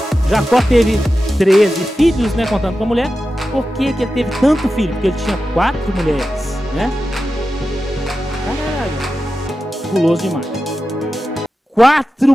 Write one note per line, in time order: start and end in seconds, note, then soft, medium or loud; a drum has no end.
0.12 0.29 C#2 loud
0.12 0.44 D#4 medium
0.12 0.44 E4 medium
0.12 0.44 G#4 medium
0.12 0.44 C#5 medium
0.12 0.44 D#5 loud
0.12 kick loud
0.12 closed hi-hat medium
0.12 ride medium
0.23 closed hi-hat soft
0.35 0.44 C#2 medium
0.35 open hi-hat loud
0.35 ride medium
0.47 0.91 D#4 loud
0.47 0.91 E4 medium
0.47 0.91 G#4 medium
0.47 0.91 C#5 medium
0.47 0.91 E5 loud
0.47 closed hi-hat medium
0.58 0.76 G#1 medium
0.58 kick loud
0.58 cross-stick medium
0.58 clap loud
0.58 closed hi-hat medium
0.58 ride medium
0.70 closed hi-hat soft
0.82 0.91 C#2 medium
0.82 open hi-hat medium
0.82 ride medium
0.94 1.02 C#2 loud
0.94 1.26 D#4 medium
0.94 1.26 E4 medium
0.94 1.26 G#4 medium
0.94 1.26 C#5 medium
0.94 1.26 D#5 medium
0.94 closed hi-hat medium
1.05 1.14 C#2 loud
1.05 kick loud
1.05 closed hi-hat medium
1.05 ride medium
1.17 closed hi-hat soft
1.29 1.38 C#2 loud
1.29 open hi-hat loud
1.29 ride medium
1.41 closed hi-hat medium
1.52 1.61 D#4 medium
1.52 1.61 E4 medium
1.52 1.61 G#4 medium
1.52 1.61 C#5 medium
1.52 1.61 D#5 loud
1.52 clap loud
1.52 closed hi-hat medium
1.52 ride medium
1.64 1.74 D#4 medium
1.64 1.74 E4 medium
1.64 1.74 G#4 medium
1.64 1.74 C#5 medium
1.64 1.74 E5 loud
1.64 closed hi-hat soft
1.76 1.90 D#4 medium
1.76 1.90 E4 medium
1.76 1.90 G#4 medium
1.76 1.90 C#5 medium
1.76 1.90 E5 loud
1.76 open hi-hat medium
1.76 ride medium
1.87 closed hi-hat medium
1.98 5.72 G#1 medium
1.98 2.19 G#2 loud
1.98 2.20 D#3 medium
1.98 2.20 G#3 medium
1.98 5.71 B3 medium
1.98 2.20 B3 medium
1.98 5.71 D#4 medium
1.98 5.71 G#4 medium
1.98 2.20 G#4 loud
1.98 5.71 B4 medium
1.98 5.71 D#5 medium
1.98 crash medium
1.98 impact medium
2.22 clap medium
2.34 2.66 G#2 medium
2.34 2.66 D#3 medium
2.34 2.67 G#3 medium
2.34 2.67 B3 medium
2.34 2.67 G#4 medium
2.46 2.65 D#5 medium
2.46 clap loud
2.69 2.90 G#2 medium
2.69 2.90 D#3 medium
2.69 2.90 G#3 medium
2.69 2.90 B3 medium
2.69 2.90 G#4 medium
3.04 3.48 G#2 medium
3.04 3.48 D#3 medium
3.04 3.49 G#3 medium
3.04 3.49 B3 medium
3.04 3.49 G#4 medium
3.04 3.12 G#5 medium
3.16 3.24 G#5 medium
3.40 clap loud
3.51 3.64 G#2 medium
3.51 3.64 D#3 medium
3.51 3.64 G#3 medium
3.51 3.64 B3 medium
3.51 3.65 A#4 medium
3.86 4.07 G#2 medium
3.86 4.07 D#3 medium
3.86 4.07 G#3 medium
3.86 4.07 B3 medium
3.86 4.08 G#4 loud
3.86 3.94 B5 medium
3.98 4.06 B5 medium
4.21 4.54 G#2 medium
4.21 4.54 D#3 medium
4.21 4.54 G#3 medium
4.21 4.54 B3 medium
4.21 4.54 G#4 medium
4.33 4.80 B5 medium
4.33 clap loud
4.56 4.77 G#2 medium
4.56 4.77 D#3 medium
4.56 4.78 G#3 medium
4.56 4.78 B3 medium
4.56 4.78 G#4 medium
4.56 clap medium
4.91 5.36 G#2 medium
4.91 5.36 D#3 medium
4.91 5.36 G#3 medium
4.91 5.36 B3 medium
4.91 5.36 G#4 medium
5.27 clap loud
5.38 5.52 G#2 medium
5.38 5.52 D#3 medium
5.38 5.52 G#3 medium
5.38 5.52 B3 medium
5.38 5.52 A#4 medium
5.73 9.47 F#1 medium
5.73 5.94 C#3 medium
5.73 5.95 G#3 medium
5.73 5.95 A#3 medium
5.73 9.46 C#4 medium
5.73 9.46 F#4 medium
5.73 5.95 F#4 loud
5.73 9.46 G#4 medium
5.73 9.46 A#4 medium
5.73 9.46 C#5 medium
5.97 clap medium
6.08 6.41 C#3 medium
6.08 6.41 G#3 medium
6.08 6.42 A#3 medium
6.08 6.42 F#4 medium
6.21 6.40 D#5 medium
6.21 clap loud
6.44 6.65 C#3 medium
6.44 6.65 G#3 medium
6.44 6.65 A#3 medium
6.44 6.65 F#4 medium
6.79 7.23 C#3 medium
6.79 7.23 G#3 medium
6.79 7.24 A#3 medium
6.79 7.24 F#4 medium
6.79 6.87 G#5 medium
6.91 6.99 G#5 medium
7.14 clap loud
7.26 7.39 C#3 medium
7.26 7.39 G#3 medium
7.26 7.39 A#3 medium
7.26 7.40 G#4 medium
7.61 7.82 C#3 medium
7.61 7.82 G#3 medium
7.61 7.82 A#3 medium
7.61 7.83 F#4 loud
7.61 noise sweep medium
7.96 8.29 C#3 medium
7.96 8.29 G#3 medium
7.96 8.29 A#3 medium
7.96 8.29 F#4 loud
8.08 8.44 F#5 medium
8.08 clap loud
8.31 8.52 C#3 medium
8.31 8.52 G#3 medium
8.31 8.53 A#3 medium
8.31 8.53 F#4 medium
8.31 clap medium
8.66 9.11 C#3 medium
8.66 9.11 G#3 medium
8.66 9.11 A#3 medium
8.66 9.11 F#4 loud
9.02 clap loud
9.13 9.27 C#3 medium
9.13 9.27 G#3 medium
9.13 9.27 A#3 medium
9.13 9.27 G#4 medium
9.48 9.67 G#1 loud
9.48 9.69 G#2 loud
9.48 9.70 D#3 medium
9.48 9.70 G#3 medium
9.48 9.81 B3 medium
9.48 9.70 B3 medium
9.48 9.81 D#4 medium
9.48 9.81 G#4 medium
9.48 9.70 G#4 loud
9.48 9.81 B4 medium
9.48 9.81 D#5 medium
9.48 snare soft
9.48 closed hi-hat medium
9.48 riser medium
9.61 closed hi-hat soft
9.72 9.81 G#1 medium
9.72 open hi-hat loud
9.83 10.16 G#2 medium
9.83 10.16 D#3 medium
9.83 10.17 G#3 medium
9.83 10.28 B3 medium
9.83 10.17 B3 medium
9.83 10.28 D#4 medium
9.83 10.28 G#4 medium
9.83 10.17 G#4 loud
9.83 10.28 B4 medium
9.83 10.28 F#5 loud
9.83 snare soft
9.83 open hi-hat medium
9.96 10.14 G#2 medium
9.96 10.15 D#5 medium
9.96 cross-stick medium
9.96 closed hi-hat medium
10.08 closed hi-hat soft
10.19 10.28 G#1 medium
10.19 10.40 G#2 medium
10.19 10.40 D#3 medium
10.19 10.40 G#3 medium
10.19 10.40 B3 medium
10.19 10.40 G#4 medium
10.19 cross-stick medium
10.19 snare medium
10.19 open hi-hat loud
10.31 10.40 G#1 loud
10.31 10.63 B3 medium
10.31 10.63 D#4 medium
10.31 10.63 G#4 medium
10.31 10.63 B4 medium
10.31 10.63 C#5 medium
10.31 closed hi-hat medium
10.43 10.52 G#1 loud
10.43 snare medium
10.43 closed hi-hat medium
10.54 10.98 G#2 medium
10.54 10.98 D#3 medium
10.54 10.99 G#3 medium
10.54 10.99 B3 medium
10.54 10.99 G#4 loud
10.54 10.62 G#5 medium
10.54 closed hi-hat soft
10.66 10.84 G#1 medium
10.66 10.99 B3 medium
10.66 10.99 D#4 medium
10.66 10.99 G#4 medium
10.66 10.99 B4 medium
10.66 10.99 C#5 medium
10.66 10.74 G#5 medium
10.66 open hi-hat loud
10.78 closed hi-hat medium
10.90 11.07 G#1 medium
10.90 closed hi-hat medium
11.01 11.14 G#2 medium
11.01 11.14 D#3 medium
11.01 11.14 G#3 medium
11.01 11.34 B3 loud
11.01 11.14 B3 medium
11.01 11.34 D#4 medium
11.01 11.34 G#4 medium
11.01 11.15 A#4 medium
11.01 11.34 B4 medium
11.01 11.34 F#5 loud
11.01 closed hi-hat soft
11.13 11.22 G#1 loud
11.13 snare medium
11.13 open hi-hat loud
11.25 closed hi-hat medium
11.36 11.46 G#1 loud
11.36 11.46 G#2 loud
11.36 11.46 D#3 medium
11.36 11.46 G#3 medium
11.36 11.46 B3 medium
11.36 11.46 D#4 medium
11.36 11.46 G#4 medium
11.36 11.46 G#4 loud
11.36 11.46 B4 medium
11.36 11.46 D#5 loud
11.36 11.44 B5 medium
11.36 snare medium
11.36 closed hi-hat medium